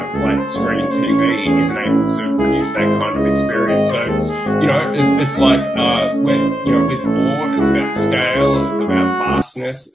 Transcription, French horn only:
0.13 0.29 C#4 medium
0.53 0.68 C#4 medium
0.90 1.05 C#4 medium
1.07 1.22 C#4 medium
1.45 1.60 C#4 medium
1.84 1.99 C#4 medium
2.21 2.36 C#4 medium
2.39 2.54 E4 medium
2.75 2.91 E4 medium
3.14 3.29 E4 medium
3.52 3.67 E4 medium
3.67 3.83 C4 medium
4.07 4.23 C4 medium
4.46 4.60 C4 soft
4.81 4.95 C4 medium
4.96 5.12 C#4 medium
5.36 5.51 C#4 medium
5.74 5.89 C#4 medium
6.11 6.26 C#4 medium
6.28 6.43 C#4 medium
6.65 6.81 C#4 medium
7.04 7.19 C#4 medium
7.40 7.56 C#4 medium
7.58 7.73 E4 medium
7.97 8.12 E4 medium
8.35 8.49 E4 medium
8.71 8.86 E4 medium
8.87 9.03 C#4 medium
9.25 9.41 C#4 medium

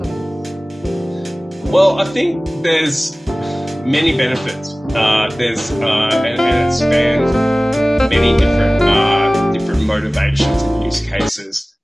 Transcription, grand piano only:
0.00 1.63 G2 soft
0.00 1.62 D3 soft
0.04 1.66 A#3 soft
0.04 1.67 F4 soft
0.10 1.69 A4 soft
0.83 1.65 F3 soft
0.83 1.65 C4 soft
0.83 1.66 G4 soft
0.83 1.67 A#4 soft
1.61 3.25 D2 soft
1.61 3.26 D3 soft
1.66 3.28 C4 soft
1.66 3.29 E4 soft
1.72 2.34 F#4 soft
2.32 3.27 E3 soft
2.32 3.28 D4 soft
2.32 3.29 F#4 soft
3.27 4.85 G2 soft
3.27 4.06 D3 soft
3.27 4.90 A#3 soft
3.27 4.90 F4 soft
3.27 4.90 A4 medium
4.07 4.87 D3 soft
4.07 4.89 G3 soft
4.07 4.90 D4 soft
4.07 4.90 G4 soft
4.84 6.48 C2 soft
4.84 5.68 G2 soft
4.88 6.51 D3 soft
4.88 6.52 A#3 soft
4.93 6.53 E4 soft
4.93 6.54 A4 soft
5.69 6.51 G2 soft
5.69 6.51 C3 soft
5.69 6.51 A3 soft
5.69 6.52 D4 soft
5.69 6.52 G4 soft
7.16 7.30 F3 medium
7.16 7.30 A3 soft
7.16 7.30 E4 soft
7.16 7.31 G4 medium
8.11 8.35 E3 medium
8.11 8.35 A#3 medium
8.11 8.36 D4 medium
8.11 8.36 G4 medium
8.78 8.91 F3 medium
8.78 8.91 A3 medium
8.78 8.92 C#4 soft
8.78 8.92 G4 medium
9.33 9.73 F3 medium
9.33 9.73 A3 medium
9.33 9.74 C#4 soft
9.33 9.74 G4 medium
10.39 10.91 C4 medium
10.39 10.91 D4 medium
10.39 10.91 E4 medium
10.39 10.92 F4 medium
11.19 11.29 D#3 medium
11.19 11.29 A3 medium
11.19 11.29 C#4 medium
11.19 11.29 G#4 medium

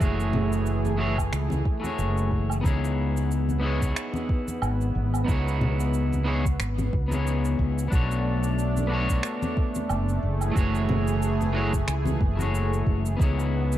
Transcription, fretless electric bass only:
0.01 1.29 F#1 medium
1.32 1.60 C#2 medium
1.98 2.60 F#1 loud
2.64 3.92 C#2 medium
4.62 4.90 G#1 medium
4.95 5.23 G#1 medium
5.28 6.56 C#2 medium
6.60 6.88 G#1 medium
6.93 7.55 C#2 medium
7.59 7.87 C#2 medium
7.92 9.20 B1 medium
9.90 10.18 F#1 medium
10.23 10.51 F#1 medium
10.56 11.84 F#1 medium
11.87 12.15 C#2 medium
12.21 12.83 F#1 medium
12.86 13.14 F#1 medium
13.19 13.77 C#2 medium

